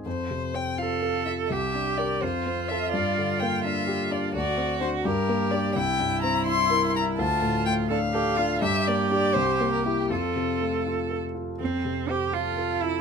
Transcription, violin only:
\new Staff \with { instrumentName = "Violin" } { \time 6/8 \key f \major \tempo 4. = 83 c''4 g''8 f''4 e''8 | e''4 d''8 c''4 e''8 | d''4 g''8 e''4 d''8 | d''4 c''8 bes'4 d''8 |
g''4 bes''8 c'''4 bes''8 | a''4 g''8 f''4. | e''8 d''8 d''8 c''8. bes'16 g'8 | f'4. r4. |
r4. a'4. | }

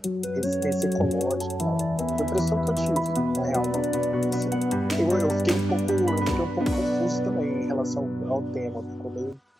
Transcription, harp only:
\new Staff \with { instrumentName = "Harp" } { \time 4/4 \key b \minor \tempo 4 = 154 fis4 fis8 fis8 fis8 cis'8 fis8 a''8 | e4 e8 e8 e8 e'8 e8 b''8 | b4 b8 b8 b8 fis'8 b8 fis''8 | g4 g8 g8 g8 d'8 g8 b''8 |
<b d' fis'>8 r8 <b d' fis'>2.~ | <b d' fis'>1 | }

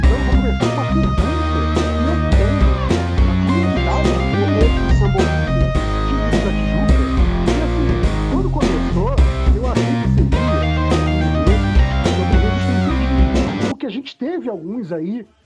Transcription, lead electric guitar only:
\new Staff \with { instrumentName = "Lead electric guitar" } { \time 4/4 \key c \minor \tempo 4 = 105 bes''8 f''8 ees''8 ees''8 ees''2~ | ees''4 r4 c''16 ees''16 f''16 c''16 ees''16 f''16 g''16 ees''16 | f''16 g''16 bes''16 f''16 g''8 ees''2~ ees''8~ | ees''8 r2. r8 |
r2 c''16 ees''16 f''16 c''16 ees''16 f''16 g''16 ees''16 | f''16 g''16 bes''16 f''16 g''8 fis''4 r4. | }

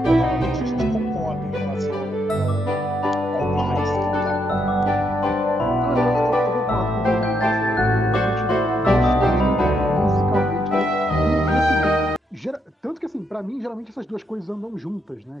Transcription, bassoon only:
\new Staff \with { instrumentName = "Bassoon" } { \time 3/4 \key g \major \tempo 4 = 163 r2. | r2. | r4 b4 d'4 | fis'4 d'2 |
b4 d'2 | e'4 d'4 b4~ | b4 c'4 e'4 | fis'2 e'4 |
d'4 ees'4 d'4 | b2~ b8 r8 | \key ees \major r2. | }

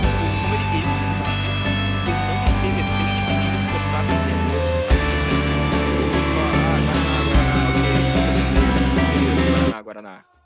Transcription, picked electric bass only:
\new Staff \with { instrumentName = "Picked electric bass" } { \clef bass \time 6/8 \key g \major \tempo 4. = 49 g,,8 g,,8 g,,8 g,,8 g,,8 g,,8 | g,,8 g,,8 g,,8 g,,8 e,4 | d,8 d,8 d,8 d,8 d,8 d,8 | c,8 c,8 c,8 c,8 ees,4 | }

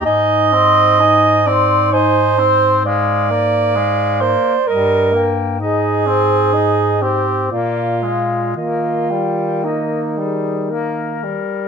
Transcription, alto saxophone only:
\new Staff \with { instrumentName = "Alto saxophone" } { \time 3/4 \key ees \major \tempo 4 = 63 ees''4. d''8 c''4 | d''4. c''8 bes'8 r8 | aes'4. g'8 f'4 | f'4 ees'4. r8 | }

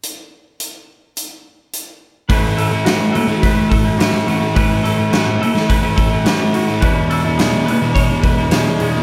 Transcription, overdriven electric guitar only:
\new Staff \with { instrumentName = "Overdriven electric guitar" } { \time 4/4 \key a \major \tempo 4 = 106 r1 | <a, e a cis' e'>8 <e a cis' e'>16 <a cis' e'>16 <a, e a cis' e'>8 <e a cis' e'>16 <a cis' e'>16 <e a cis' e'>16 <a cis' e'>8 <a cis' e'>16 <a, e a cis' e'>8 <e a cis' e'>16 <a cis' e'>16 | <a, e a cis' e'>8 <e a cis' e'>16 <a cis' e'>16 <a, e a cis' e'>8 <e a cis' e'>16 <a cis' e'>16 <e a cis' e'>16 <a cis' e'>8 <a cis' e'>16 <a, e a cis' e'>8 <e a cis' e'>16 <a cis' e'>16 | <e, b, e gis d' e'>8 <e gis d' e'>16 <e gis d' e'>16 <e, b, e gis d' e'>8 <e gis d' e'>16 <e gis d' e'>16 <e gis d' e'>16 <e gis d' e'>8 <e gis d' e'>16 <e, b, e gis d' e'>8 <e gis d' e'>16 <e gis d' e'>16 | }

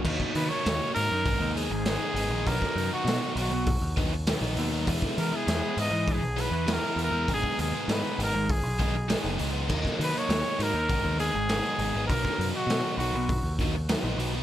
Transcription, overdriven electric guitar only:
\new Staff \with { instrumentName = "Overdriven electric guitar" } { \time 4/4 \key b \major \tempo 4 = 100 <dis fis ais dis'>8. <fis ais dis'>16 <dis fis ais dis'>8 <dis fis ais dis'>8 <gis, dis gis b dis'>8 <dis gis b dis'>8 <gis, dis gis b dis'>16 <gis b dis'>16 <dis gis b dis'>16 <gis b dis'>16 | <b, dis fis b dis'>8. <fis b dis'>16 <b, dis fis b dis'>8 <dis fis b dis'>8. r16 <dis fis b dis'>8 <b, dis fis b dis'>16 <fis b dis'>16 <dis fis b dis'>16 <fis b dis'>16 | <e gis b e'>8. <gis b e'>16 <e gis b e'>8 <e gis b e'>8. r16 <e gis b e'>8 <e gis b e'>16 <gis b e'>16 <e gis b e'>16 <gis b e'>16 | <gis, dis gis b dis'>8. <gis b dis'>16 <gis, dis gis b dis'>8 <dis gis b dis'>8. r16 <dis gis b dis'>8 <gis, dis gis b dis'>16 <gis b dis'>16 <dis gis b dis'>16 <gis b dis'>16 |
<dis fis ais dis'>8. <fis ais dis'>16 <dis fis ais dis'>8 <dis fis ais dis'>8 <gis, dis gis b dis'>8 <dis gis b dis'>8 <gis, dis gis b dis'>16 <gis b dis'>16 <dis gis b dis'>16 <gis b dis'>16 | <b, dis fis b dis'>8. <fis b dis'>16 <b, dis fis b dis'>8 <dis fis b dis'>8. r16 <dis fis b dis'>8 <b, dis fis b dis'>16 <fis b dis'>16 <dis fis b dis'>16 <fis b dis'>16 | }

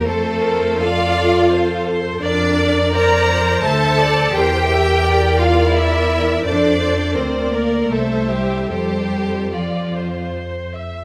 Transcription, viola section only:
\new Staff \with { instrumentName = "Viola section" } { \time 3/4 \key f \major \tempo 4 = 84 << { c''4 d''4 c''8 c''8 | d''2 e''8 d''8 | c''8 e''8 d''2 | c''4 d''4 e''4 |
c''4 d''8 c''4 e''8 | } \\ { a'8 bes'8 a'8 a'4. | bes'4 c''2 | bes'2. | a'8 a'8 bes'4 c''4 |
a'4 r2 | } >> }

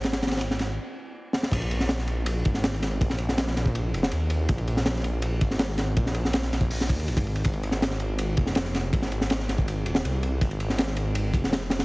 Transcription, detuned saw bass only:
\new Staff \with { instrumentName = "Detuned saw bass" } { \clef bass \time 4/4 \key aes \major \tempo 4 = 162 aes,,2 r2 | bes,,2~ bes,,8 aes,,4. | bes,,4. bes,,4 f,,8 ees,4 | bes,,2~ bes,,8 aes,,4. |
bes,,4. bes,,4 ees,8 aes,,4 | aes,,2~ aes,,8 f,,4. | aes,,4. aes,,4 ees,,8 c,4 | aes,,2~ aes,,8 f,,4. | }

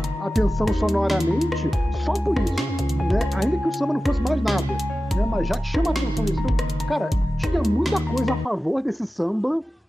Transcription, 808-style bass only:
\new Staff \with { instrumentName = "808-style bass" } { \clef bass \time 4/4 \key ees \minor \tempo 4 = 142 ges,,16 r8 ees,,8. ees,2~ ees,8 | des,8 des,4 f,8 des16 f,16 des,8 des,16 des,8.~ | des,8 r4 des,2 ees,16 des,16 | ees,,8 des,,4 bes,,8. ges,,16 ees,,8 ees,,16 ges,,8.~ |
ges,,16 r8 ees,,8. ees,2~ ees,8 | }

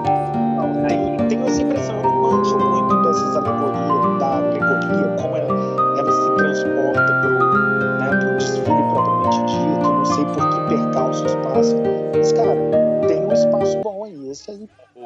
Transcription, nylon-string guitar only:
\new Staff \with { instrumentName = "Nylon-string guitar" } { \time 3/4 \key ees \major \tempo 4 = 104 d8 bes8 d'8 <f' f''>8 <bes d''>8 <d' bes'>8 | c8 g'8 aes8 c''8 g8 aes'8 | bes,8 f8 g8 d'8 f8 g8 | c8 g8 ees'8 g'8 g8 ees'8 |
c8 g'8 aes8 c''8 g8 aes'8 | bes,8 f8 bes,8 f8 d'8 f'8 | ees8 bes8 g'8 bes'8 bes8 g'8 | ees8 g'8 bes8 g'8 bes8 g'8 | }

